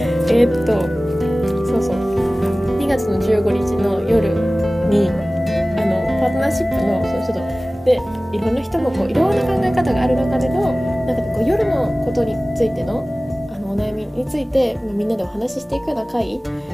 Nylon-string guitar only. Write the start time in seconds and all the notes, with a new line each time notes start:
0.04 E3
0.28 G3
0.51 B3
0.74 G3
1.21 B3
1.43 G3
1.68 B3
1.92 G3
2.17 B3
2.42 G3
2.68 B3
3.21 G3
3.50 B3
3.79 G3
4.08 E3
4.36 A3
4.64 A4
4.92 C4
5.48 A3
5.78 A4
6.09 C4
6.40 A3
6.71 C4
7.04 A4
7.38 C4
8.07 A3
8.42 A4
8.79 C4
9.14 E2 B2 G3 B3 E4 G4